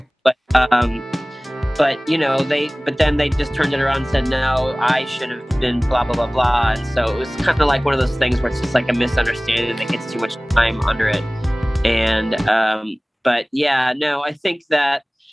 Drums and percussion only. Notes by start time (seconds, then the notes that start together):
0.51 kick, closed hi-hat
0.82 kick, closed hi-hat
1.13 snare, closed hi-hat
1.44 closed hi-hat
1.63 kick
1.75 closed hi-hat
2.07 closed hi-hat
2.38 snare, closed hi-hat
2.59 snare
2.69 closed hi-hat
3.01 kick, closed hi-hat
3.32 kick, closed hi-hat
3.64 snare, closed hi-hat
3.94 closed hi-hat
4.13 kick
4.26 closed hi-hat
4.57 closed hi-hat
4.88 snare, closed hi-hat
5.09 snare
5.19 closed hi-hat
5.51 kick, closed hi-hat
5.82 kick, closed hi-hat
6.14 snare, closed hi-hat
6.44 kick, closed hi-hat
6.63 kick
6.76 closed hi-hat
7.07 closed hi-hat
7.38 snare, closed hi-hat
7.57 kick
7.69 closed hi-hat
8.01 kick, closed hi-hat
8.32 kick, closed hi-hat
8.63 snare, closed hi-hat
8.94 closed hi-hat
9.13 kick
9.25 closed hi-hat
9.57 closed hi-hat
9.88 snare, closed hi-hat
10.08 snare
10.19 closed hi-hat
10.50 kick, closed hi-hat
10.70 snare
10.82 kick, closed hi-hat
11.13 snare, closed hi-hat
11.44 kick, closed hi-hat
11.63 kick
11.75 kick, closed hi-hat
12.07 closed hi-hat
12.38 snare, closed hi-hat